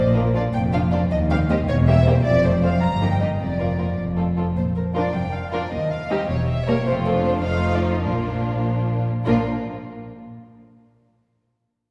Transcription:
0.00 0.44 A#1 medium
0.00 0.45 A#2 medium
0.00 0.14 C5 medium
0.15 0.22 F3 soft
0.15 0.22 A#3 soft
0.15 0.22 D4 soft
0.15 0.22 F4 soft
0.15 0.35 A#4 medium
0.35 0.41 F3 soft
0.35 0.41 A#3 soft
0.35 0.41 D4 soft
0.35 0.41 F4 soft
0.35 0.43 D5 medium
0.54 1.02 F1 medium
0.54 1.02 F2 medium
0.54 0.61 G5 medium
0.73 0.79 F3 soft
0.73 0.79 A#3 soft
0.73 0.79 D4 soft
0.73 0.79 F4 soft
0.73 0.81 F5 medium
0.92 0.98 F3 soft
0.92 0.98 A#3 soft
0.92 0.99 D4 soft
0.92 0.99 F4 soft
0.92 1.00 D5 medium
1.11 1.59 D#2 medium
1.11 1.19 D#5 medium
1.30 1.36 D#3 soft
1.30 1.37 G3 medium
1.30 1.37 C4 soft
1.30 1.37 G4 soft
1.30 1.38 F5 medium
1.50 1.56 D#3 soft
1.50 1.56 G3 medium
1.50 1.56 C4 soft
1.50 1.56 G4 soft
1.50 1.57 D#5 medium
1.68 2.15 E1 medium
1.68 2.16 E2 medium
1.68 1.75 C#5 medium
1.87 1.93 G3 medium
1.87 1.94 A#3 soft
1.87 1.94 G4 soft
1.87 2.06 E5 medium
2.06 2.13 G3 medium
2.06 2.13 A#3 soft
2.06 2.13 G4 medium
2.06 2.25 C5 medium
2.24 2.72 F1 medium
2.24 2.73 F2 medium
2.24 2.43 D5 medium
2.44 2.51 F3 soft
2.44 2.50 A3 soft
2.44 2.51 C4 soft
2.44 2.63 C5 medium
2.44 2.51 C5 soft
2.63 2.69 F3 soft
2.63 2.69 A3 soft
2.63 2.70 C4 soft
2.63 2.70 C5 soft
2.63 2.82 F5 medium
2.82 3.31 G1 medium
2.82 3.31 G2 medium
2.82 3.11 A#5 medium
3.02 3.08 A#3 soft
3.02 3.08 D#4 soft
3.02 3.08 G4 soft
3.11 3.21 G5 medium
3.20 3.27 A#3 soft
3.20 3.28 D#4 soft
3.20 3.27 G4 soft
3.20 3.28 D#5 medium
3.39 3.89 F1 soft
3.39 3.89 F2 soft
3.39 3.97 D5 soft
3.60 3.66 F3 soft
3.60 3.66 A#3 soft
3.60 3.66 F4 soft
3.60 3.66 A#4 soft
3.79 3.85 F3 soft
3.79 3.85 A#3 soft
3.79 3.85 F4 soft
3.79 3.85 A#4 soft
3.99 4.47 F1 soft
3.99 4.47 F2 soft
4.17 4.24 F3 soft
4.17 4.24 C4 soft
4.17 4.24 F4 soft
4.17 4.24 A4 soft
4.38 4.44 F3 soft
4.38 4.44 C4 soft
4.38 4.44 F4 soft
4.38 4.44 A4 soft
4.56 5.03 A#1 medium
4.56 5.03 A#2 soft
4.56 4.64 C5 medium
4.76 4.84 A#4 soft
4.95 5.04 F3 soft
4.95 5.05 D4 soft
4.95 5.04 F4 soft
4.95 5.04 A#4 soft
4.95 5.14 D5 medium
5.14 5.60 F1 soft
5.14 5.60 F2 soft
5.14 5.34 G5 medium
5.34 5.53 F5 medium
5.52 5.62 F3 soft
5.52 5.62 D4 soft
5.52 5.62 F4 soft
5.52 5.62 A#4 soft
5.52 5.72 D5 medium
5.71 6.17 D#2 medium
5.71 6.18 D#2 medium
5.71 5.91 D#5 medium
5.91 6.10 F5 medium
6.10 6.19 G3 soft
6.10 6.19 C4 soft
6.10 6.19 D#4 soft
6.10 6.19 G4 soft
6.10 6.29 D#5 medium
6.29 6.75 E1 medium
6.29 6.75 E2 medium
6.29 6.48 C#5 medium
6.49 6.67 E5 medium
6.67 6.77 G3 medium
6.67 6.77 A#3 soft
6.67 6.77 A#3 medium
6.67 6.77 A#4 medium
6.67 6.87 C#5 medium
6.86 7.41 F1 medium
6.86 7.41 F2 medium
6.86 7.41 F3 soft
6.86 7.41 A3 medium
6.86 7.13 C4 soft
6.86 7.40 F4 medium
6.86 6.94 C5 medium
7.06 7.13 A4 medium
7.15 7.45 D4 soft
7.24 7.44 C5 medium
7.44 8.03 F1 medium
7.44 8.03 F2 soft
7.44 8.03 F3 medium
7.44 8.03 A3 medium
7.44 8.04 D#4 soft
7.44 8.03 F4 soft
7.44 7.73 F5 medium
7.75 7.84 D5 medium
7.83 8.03 C5 soft
8.03 9.06 A#1 soft
8.03 9.06 A#2 soft
8.03 9.04 F3 soft
8.03 9.04 A#3 soft
8.03 9.04 D4 soft
8.03 9.04 F4 soft
8.03 8.63 A#4 soft
9.26 9.49 A#1 soft
9.26 9.49 A#2 medium
9.26 9.49 F3 soft
9.26 9.49 A#3 soft
9.26 9.49 D4 soft
9.26 9.48 F4 soft
9.26 9.49 A#4 medium

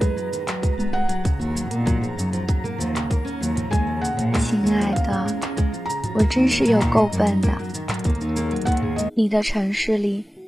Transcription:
0.00 1.25 F#3 loud
0.00 0.15 G#3 medium
0.00 2.24 G#4 medium
0.00 1.25 B4 medium
0.00 0.97 B4 medium
0.00 2.12 D#5 medium
0.00 9.10 A#5 medium
0.00 kick loud
0.00 closed hi-hat soft
0.00 shaker soft
0.16 0.30 F#3 medium
0.16 shaker soft
0.32 0.46 D#3 medium
0.32 shaker medium
0.47 0.61 F#3 medium
0.47 clap medium
0.47 closed hi-hat medium
0.47 shaker soft
0.62 0.77 G#3 medium
0.62 kick loud
0.62 closed hi-hat soft
0.62 shaker soft
0.78 0.92 B3 medium
0.78 mid tom medium
0.78 shaker soft
0.93 1.07 G#3 loud
0.93 3.37 F#5 loud
1.09 1.23 F#3 loud
1.09 closed hi-hat medium
1.09 shaker soft
1.24 1.38 C#3 medium
1.24 kick loud
1.24 closed hi-hat soft
1.24 shaker soft
1.39 1.63 D#2 medium
1.39 1.55 F#4 medium
1.39 shaker soft
1.49 7.19 C#5 medium
1.55 1.69 F#3 medium
1.55 shaker medium
1.71 2.11 A#2 loud
1.71 1.85 A#3 medium
1.71 closed hi-hat medium
1.71 shaker soft
1.75 4.72 A#3 loud
1.86 2.00 F#3 loud
1.86 kick loud
1.86 closed hi-hat soft
1.86 mid tom medium
1.86 shaker soft
1.95 3.73 F#5 medium
2.01 2.16 F3 medium
2.01 shaker soft
2.17 2.29 F#2 medium
2.17 2.31 C#3 medium
2.17 shaker medium
2.33 2.47 F3 medium
2.33 closed hi-hat soft
2.33 shaker soft
2.48 2.62 F#3 medium
2.48 kick loud
2.48 closed hi-hat soft
2.48 shaker soft
2.64 2.78 A#3 medium
2.64 mid tom medium
2.64 shaker soft
2.78 2.91 D#2 loud
2.78 2.94 F3 medium
2.78 shaker medium
2.95 3.09 C#3 medium
2.95 clap medium
2.95 closed hi-hat soft
2.95 shaker soft
3.10 3.24 A#3 medium
3.10 kick loud
3.10 closed hi-hat soft
3.10 shaker soft
3.25 3.40 C#4 loud
3.25 shaker soft
3.41 3.65 D#2 medium
3.41 3.55 F#3 medium
3.41 shaker medium
3.55 3.70 F3 medium
3.55 closed hi-hat medium
3.55 mid tom medium
3.55 shaker soft
3.70 4.13 D#2 medium
3.70 3.85 G#3 loud
3.70 4.04 G#5 medium
3.70 kick loud
3.70 closed hi-hat soft
3.70 shaker soft
3.84 4.01 F3 medium
3.84 7.19 C#4 medium
4.01 4.16 C#3 medium
4.01 4.98 F#5 loud
4.01 shaker medium
4.17 4.59 A#2 loud
4.17 4.32 F3 medium
4.17 closed hi-hat medium
4.17 mid tom medium
4.17 shaker soft
4.31 4.47 G#3 medium
4.31 7.19 G#4 medium
4.31 kick loud
4.31 clap medium
4.31 closed hi-hat soft
4.35 shaker soft
4.48 4.63 C#4 medium
4.48 shaker soft
4.64 4.76 D#2 medium
4.64 4.78 G#3 loud
4.64 shaker medium
4.79 4.94 F3 loud
4.79 closed hi-hat soft
4.79 shaker soft
4.93 5.09 C#3 medium
4.93 5.90 F5 medium
4.93 kick loud
4.93 closed hi-hat soft
4.97 shaker soft
5.10 5.25 C#5 medium
5.10 mid tom medium
5.10 shaker soft
5.25 5.40 G#3 medium
5.25 shaker medium
5.42 5.56 C#4 medium
5.42 clap medium
5.42 closed hi-hat medium
5.42 shaker soft
5.57 5.71 G#3 loud
5.57 kick loud
5.57 closed hi-hat soft
5.57 shaker soft
5.72 5.87 F3 medium
5.72 shaker soft
5.86 6.03 C#3 medium
5.86 8.31 A#5 loud
5.90 shaker medium
6.04 6.18 F3 medium
6.04 closed hi-hat medium
6.04 mid tom medium
6.04 shaker soft
6.19 6.34 A#3 medium
6.19 kick loud
6.19 closed hi-hat soft
6.19 shaker soft
6.34 6.58 D#2 medium
6.34 6.49 D#4 medium
6.40 9.10 D#4 medium
6.51 6.65 A#3 loud
6.51 shaker medium
6.66 7.06 A#2 loud
6.66 6.81 F#3 loud
6.66 closed hi-hat medium
6.66 shaker soft
6.81 6.96 D#3 medium
6.81 kick loud
6.81 clap medium
6.81 closed hi-hat soft
6.81 shaker soft
6.96 7.12 D#5 medium
6.96 mid tom medium
6.96 shaker soft
7.04 9.10 A#4 medium
7.12 7.24 F#2 medium
7.12 7.27 A#3 medium
7.12 shaker medium
7.27 7.42 D#4 medium
7.27 closed hi-hat medium
7.27 shaker soft
7.32 9.10 D#5 medium
7.43 7.57 A#3 loud
7.43 kick loud
7.43 closed hi-hat soft
7.43 shaker soft
7.59 7.73 F#3 medium
7.59 shaker soft
7.64 shaker soft
7.69 shaker soft
7.74 7.88 D#3 medium
7.74 shaker medium
7.89 8.04 F#3 medium
7.89 clap medium
7.89 closed hi-hat medium
7.89 mid tom medium
7.89 shaker soft
7.94 closed hi-hat soft
7.99 closed hi-hat soft
8.04 8.17 D#2 medium
8.04 8.20 A#3 medium
8.04 kick loud
8.04 closed hi-hat soft
8.04 shaker soft
8.10 closed hi-hat soft
8.15 closed hi-hat soft
8.19 8.60 D#2 loud
8.19 8.35 D#4 medium
8.19 shaker soft
8.36 8.50 A#3 loud
8.36 shaker medium
8.51 8.66 F#3 loud
8.51 closed hi-hat soft
8.56 closed hi-hat soft
8.62 8.73 F#5 loud
8.62 closed hi-hat soft
8.66 9.07 D#2 loud
8.66 8.81 D#3 medium
8.66 kick loud
8.66 closed hi-hat soft
8.66 shaker soft
8.72 closed hi-hat soft
8.77 closed hi-hat medium
8.83 8.97 G#4 medium
8.83 mid tom medium
8.96 9.10 G#3 medium
8.96 9.10 B4 medium
8.96 9.10 D#5 medium
8.96 shaker medium

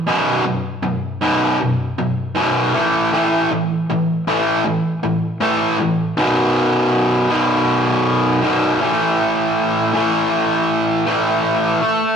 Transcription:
0.07 0.43 B1 medium
0.07 0.44 F#2 medium
0.07 0.44 B2 medium
0.46 0.80 B1 medium
0.46 0.80 F#2 medium
0.83 1.18 B1 medium
0.83 1.18 F#2 medium
1.22 1.58 B1 medium
1.22 1.58 F#2 medium
1.22 1.59 B2 medium
1.61 1.95 B1 medium
1.61 1.95 F#2 medium
1.98 2.33 B1 medium
1.98 2.33 F#2 medium
2.36 2.72 B1 medium
2.36 2.72 F#2 medium
2.36 2.73 B2 loud
2.74 3.10 A2 medium
2.74 3.10 E3 loud
2.74 3.11 A3 medium
3.13 3.49 A2 medium
3.13 3.49 E3 medium
3.13 3.49 A3 medium
3.52 3.86 A2 medium
3.52 3.85 E3 medium
3.90 4.24 A2 medium
3.90 4.24 E3 medium
4.27 4.63 A2 medium
4.27 4.63 E3 medium
4.27 4.63 A3 medium
4.65 4.99 A2 medium
4.65 4.99 E3 medium
5.03 5.37 A2 medium
5.03 5.37 E3 medium
5.40 5.76 A2 medium
5.40 5.77 E3 medium
5.40 5.77 A3 loud
5.79 6.13 A2 medium
5.79 6.13 E3 medium
6.17 7.28 B1 medium
6.17 7.28 F#2 loud
6.17 7.28 B2 loud
7.30 8.40 B1 medium
7.30 8.41 F#2 medium
7.30 8.40 B2 medium
8.41 8.77 B1 medium
8.41 8.78 F#2 medium
8.41 8.79 B2 medium
8.80 9.91 A2 loud
8.80 9.92 E3 loud
8.80 9.95 A3 loud
9.93 11.04 A2 medium
9.93 11.04 E3 medium
9.93 11.06 A3 medium
11.06 11.81 A2 medium
11.06 11.80 E3 medium
11.06 12.16 A3 medium

